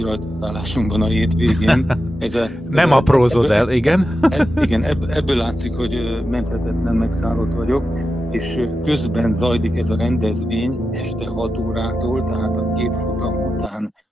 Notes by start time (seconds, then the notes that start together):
Already playing: A1 E2 A2 A4
6.28 A3
7.30 F4
9.05 C5
10.43 F5
10.79 A2